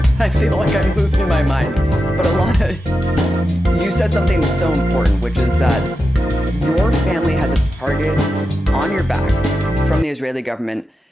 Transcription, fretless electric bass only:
\new Staff \with { instrumentName = "Fretless electric bass" } { \clef bass \time 4/4 \key g \phrygian \tempo 4 = 96 c,8 d,16 f,,16 g,,16 r16 d,16 r16 c,8 r16 d,16 g,,8 f,,8 | f,,16 r16 f,,8 f,4 r16 ees,8 f,,8. bes,,8~ | bes,,8 c,16 ees,16 f,,16 r16 c,16 r16 bes,,8 r16 c,8 r16 f,,16 bes,,16 | g,,16 r16 g,,8 g,4 r16 f,,8 g,,8. c,8 | }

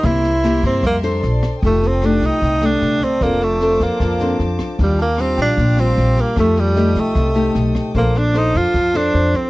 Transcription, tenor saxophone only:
\new Staff \with { instrumentName = "Tenor saxophone" } { \time 4/4 \key bes \major \tempo 4 = 152 e'4. c'8 bes8 r4. | a8 c'8 d'8 ees'4 d'4 c'8 | bes8 a4 bes4. r4 | g8 bes8 c'8 d'4 c'4 bes8 |
a8 g4 a4. r4 | bes8 d'8 ees'8 f'4 d'4 c'8 | }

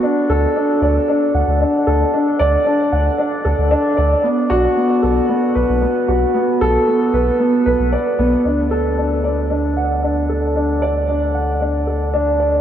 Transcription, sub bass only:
\new Staff \with { instrumentName = "Sub bass" } { \clef bass \time 4/4 \key b \minor \tempo 4 = 114 r8 d,16 r8. d,16 r8. d,16 d,16 r8 d,16 r16 | r8 d,16 r8. d,16 r8. d,16 d,16 r8 d,16 r16 | r8 b,,16 r8. b,,16 r8. b,,16 b,,16 r8 b,,16 r16 | r8 b,,16 r8. b,,16 r8. b,,16 b,,16 r8 b,,16 r16 |
d,1~ | d,1 | }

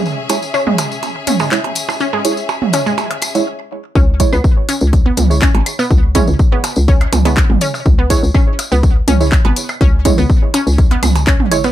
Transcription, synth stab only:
\new Staff \with { instrumentName = "Synth stab" } { \time 4/4 \key cis \minor \tempo 4 = 123 r8 <gis e' cis''>16 r2 r16 <gis e' cis''>16 r8. | r8 <gis e' cis''>16 r2 <gis e' cis''>16 r4 | r8 <gis e' cis''>16 r2 <gis e' cis''>16 r4 | r8 <gis e' cis''>16 r2 <gis e' cis''>16 r4 |
r8 <gis e' cis''>16 r2 <gis e' cis''>16 r4 | r8 <gis e' cis''>16 r2 r8. <gis e' cis''>16 r16 | }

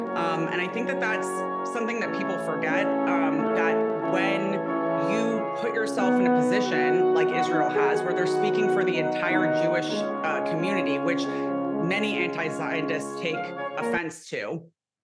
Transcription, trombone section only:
\new Staff \with { instrumentName = "Trombone section" } { \clef bass \time 3/4 \key cis \mixolydian \tempo 4 = 91 <cis cis'>4 <cis cis'>2 | <cis cis'>4 <cis cis'>4 <cis cis'>4 | <cis cis'>4 <cis cis'>2 | <dis b>4 <dis b>4 <dis b>4 |
<dis b>2 <dis b>4 | <cis cis'>4 <cis cis'>4 <cis cis'>4 | <cis cis'>2 \tuplet 3/2 { eis8 cis8 ais,8 } | }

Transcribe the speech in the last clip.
Um, and i think that that's something that people forget um, that when you put yourself in a position like israel has where they're speaking for the entire jewish uh, community which many anti-zionists take offense to